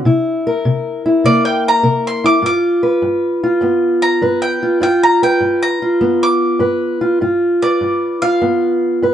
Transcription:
0.05 steel-string acoustic guitar C3 E4
0.47 steel-string acoustic guitar A#4
0.65 steel-string acoustic guitar C3
1.06 steel-string acoustic guitar E4
1.24 steel-string acoustic guitar C3 A#3, mandolin D5
1.45 mandolin G5
1.68 mandolin A#5
1.83 steel-string acoustic guitar C3 A#4
2.07 mandolin C6
2.24 steel-string acoustic guitar E4, mandolin D6
2.42 steel-string acoustic guitar G2 F4
2.46 mandolin D6
2.83 steel-string acoustic guitar B4
3.02 steel-string acoustic guitar G2
3.44 steel-string acoustic guitar F4
3.61 steel-string acoustic guitar G2 B3
4.02 mandolin A#5
4.22 steel-string acoustic guitar G2 B4
4.42 mandolin G5
4.63 steel-string acoustic guitar F4
4.80 steel-string acoustic guitar G2 F4, mandolin G5
5.03 mandolin A#5
5.23 steel-string acoustic guitar B4, mandolin G5
5.41 steel-string acoustic guitar G2
5.63 mandolin A#5
5.82 steel-string acoustic guitar F4
6.01 steel-string acoustic guitar G2 B3
6.23 mandolin D6
6.59 steel-string acoustic guitar G2 B4
7.01 steel-string acoustic guitar F4
7.21 steel-string acoustic guitar G2 F4
7.62 steel-string acoustic guitar B4, mandolin D5
7.81 steel-string acoustic guitar G2
8.22 steel-string acoustic guitar F4, mandolin F5
8.42 steel-string acoustic guitar G2 B3
9.02 steel-string acoustic guitar G2 B4

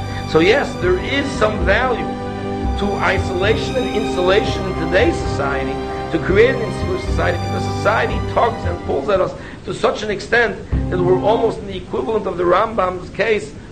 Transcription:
Already playing: double bass section G1, cello section G2, french horn section G3 B3, trumpet section G4, violin section G5 D6
0.05 viola section B3 B4
0.31 viola section D4 G4, violin section G5
0.57 viola section B3 B4, violin section B4
0.82 viola section D4 G4, violin section D5 B5, taiko
1.09 viola section B3 B4, violin section D#5
1.35 viola section D4 G4, violin section D5, taiko low
1.60 viola section B3 B4, violin section B4 G5, taiko
1.86 viola section D4 G4, violin section D5
2.15 viola section B3 B4
2.40 viola section D4 G4
2.64 viola section B3 B4, violin section B4 D6, taiko
2.91 viola section D4 G4, violin section D#5
3.17 viola section B3 B4, violin section F5, taiko low
3.42 double bass section C2, timpani C3, cello section C3, french horn section G3 C4, viola section D#4 G4, trumpet section G4, violin section G5 D#6, taiko
3.70 viola section C4 D#4
3.95 viola section D#4 G4
4.21 viola section C4 D#4
4.46 viola section D#4 G4, violin section D#5 C6, taiko
4.73 viola section C4 D#4, violin section F5
4.99 viola section D#4 G4, violin section G5, taiko low
5.25 viola section C4 D#4, violin section D#5 G5, taiko
5.51 viola section D#4 G4, violin section F5
5.76 viola section C4 D#4
6.03 viola section D#4 G4
6.29 viola section C4 D#4, violin section D#5 C6, taiko
6.56 viola section D#4 G4
6.82 viola section C4 D#4, taiko low
7.07 double bass section G1, cello section G2, timpani G2, french horn section G3 B3, viola section D4 G4, trumpet section G4, violin section D5 D6, taiko
7.35 viola section B3 B4
7.61 viola section D4 G4, violin section B4
7.87 viola section B3 B4, violin section C5
8.11 viola section D4 G4, violin section D5 B5, taiko
8.39 viola section B3 B4, violin section D#5
8.64 viola section D4 G4, violin section F5, taiko low
10.72 double bass section C2, cello section C3, timpani C3, french horn section C4, violin section C5, taiko
10.98 double bass section C2, cello section C3, taiko mid
11.24 double bass section C2, cello section C3, viola section D#4

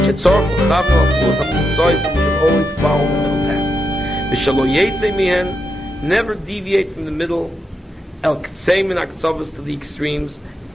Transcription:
Already playing: upright bass D2
0.25 upright bass A1, steel-string acoustic guitar D#3 G3 C4 G4 A4, violin A4
0.47 violin A#4
0.57 steel-string acoustic guitar D#3 G3 C4 G4 A4, violin C5
0.78 violin D5
0.88 upright bass C2, steel-string acoustic guitar C3 G3 A#3 D#4 G4
1.11 violin D#5
1.21 steel-string acoustic guitar C3 G3 A#3 D#4 G4
1.42 violin F5
1.51 upright bass A1, steel-string acoustic guitar D#3 G3 C4 G4 A4, violin G5
1.83 steel-string acoustic guitar D#3 G3 C4 G4 A4
2.05 violin D#5
2.14 upright bass D2, steel-string acoustic guitar D3 G3 C4 D4 G4, violin D5
2.47 steel-string acoustic guitar D3 G3 C4 D4 G4
2.77 upright bass G1, steel-string acoustic guitar G2 D3 F3 A#3 D4 G4, violin G5

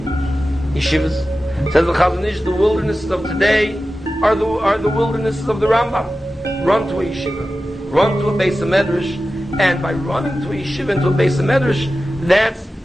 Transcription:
Already playing: kettle gongs C#3
0.05 kettle gongs C#4, bronze metallophone C#4
0.10 kettle gongs C#2
0.85 kettle gongs D4, bronze metallophone C#5
1.66 bronze metallophone A4
2.45 kettle gongs D4, bronze metallophone E4
3.25 bronze metallophone C#4, kettle gongs C#4
4.05 kettle gongs D4, bronze metallophone E4
4.86 kettle gongs C#3, bronze metallophone C#4
5.65 kettle gongs D4, bronze metallophone C#5
6.45 bronze metallophone C#4 C#5, kettle gongs C#5
7.24 kettle gongs D4, bronze metallophone A4
8.02 kettle gongs C#3, bronze metallophone G#3 G#4
8.77 kettle gongs D4, bronze metallophone E4
9.52 bronze metallophone C#3 C#4, kettle gongs C#4
10.25 kettle gongs D4, bronze metallophone D4
10.96 bronze metallophone C#3 C#4, kettle gongs C#3
11.66 kettle gongs D4, bronze metallophone E4

